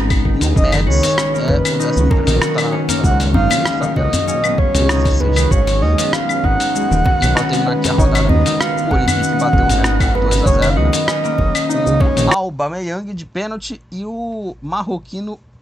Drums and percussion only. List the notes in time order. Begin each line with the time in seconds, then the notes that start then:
0.10 kick, open hi-hat, claves, shaker
0.25 kick
0.41 open hi-hat, shaker
0.56 kick, shaker
0.72 open hi-hat, djembe slap, claves, shaker
1.03 open hi-hat, djembe slap, shaker
1.18 cross-stick, shaker
1.35 shaker
1.48 kick, djembe tone
1.65 open hi-hat, claves, shaker
1.81 shaker
1.97 shaker
2.11 kick, djembe slap, djembe tone
2.27 open hi-hat, shaker
2.42 cross-stick, shaker
2.58 open hi-hat, claves, shaker
2.89 open hi-hat, djembe tone, shaker
3.04 kick, shaker
3.20 open hi-hat, djembe slap, shaker
3.34 djembe bass
3.50 open hi-hat, djembe slap, claves, shaker
3.65 cross-stick, shaker
3.83 shaker
3.96 kick, djembe tone
4.13 open hi-hat, djembe bass, shaker
4.28 djembe slap, shaker
4.44 claves, shaker
4.58 kick, djembe tone
4.75 open hi-hat, djembe tone, shaker
4.89 cross-stick, shaker
5.05 kick, open hi-hat, djembe tone, shaker
5.20 djembe tone
5.36 open hi-hat, claves, shaker
5.51 kick, shaker
5.67 open hi-hat, djembe slap, shaker
5.98 open hi-hat, djembe slap, shaker
6.13 cross-stick, shaker
6.29 claves, shaker
6.44 kick, djembe tone
6.60 open hi-hat, shaker
6.76 shaker
6.92 shaker
7.04 kick, djembe slap, djembe tone
7.22 open hi-hat, claves, shaker
7.37 cross-stick, shaker
7.53 open hi-hat, shaker
7.84 open hi-hat, djembe tone, shaker
7.98 kick, shaker
8.15 open hi-hat, djembe slap, claves, shaker
8.29 djembe bass
8.46 open hi-hat, djembe slap, shaker
8.61 cross-stick, shaker
8.78 shaker
8.91 kick, djembe tone
9.08 open hi-hat, djembe bass, claves, shaker
9.22 djembe slap, shaker
9.40 shaker
9.53 kick, djembe tone
9.69 open hi-hat, djembe tone, shaker
9.84 cross-stick, shaker
10.00 kick, open hi-hat, djembe tone, claves, shaker
10.15 djembe tone
10.31 open hi-hat, shaker
10.46 kick, shaker
10.62 open hi-hat, djembe slap, claves, shaker
10.93 open hi-hat, djembe slap, shaker
11.08 cross-stick, shaker
11.25 shaker
11.38 kick, djembe tone
11.55 open hi-hat, claves, shaker
11.71 shaker
11.87 shaker
12.00 kick, djembe slap, djembe tone
12.17 open hi-hat, shaker